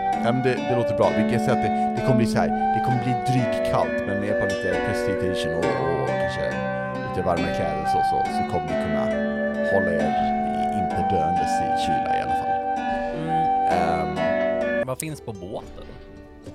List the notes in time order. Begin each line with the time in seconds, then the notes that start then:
Already playing: C3 G3 B3 G4 G5
0.12 D2 F#5
0.57 D4
0.69 G5
1.02 A3 D4 F#4
1.29 E5
1.33 F#5
1.49 F#4
1.97 A3
2.48 G5
2.91 G2 F#4 F#5
3.37 B3 D4 F#4 E5
3.82 B3 D5
4.27 C4 D5
4.49 D4
4.71 B3 D4 F#4 B4
5.17 D5
5.61 C3 G4 C5
6.07 G3 C4 G4 D5
6.51 G3 C5
6.95 C4
7.37 G3 C4 G4
7.83 G5
8.25 D2 F#4 F#5
8.60 F#5
8.68 A3 C4 F#4 E5
9.11 C4 D5
9.54 A3 D5
9.99 A3 C4 F#4 F#5
10.90 G2 G5
11.36 B3 D4
11.82 B3
12.29 D4
12.76 B3 D4
13.26 G5
13.70 G2 F#4 F#5
14.16 B3 D4 F#4 E5
14.61 B3 D5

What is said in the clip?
Ja, men det, det låter bra. Vi kan säga att det, det kommer bli så här. det kommer bli drygkallt, men med hjälp av lite prestidigitation och, och kanske lite varmare kläder och så, så, så kommer ni kunna hålla er i- inte döendes i kyla i alla fall. Mm. Ehm, Vad finns på båten?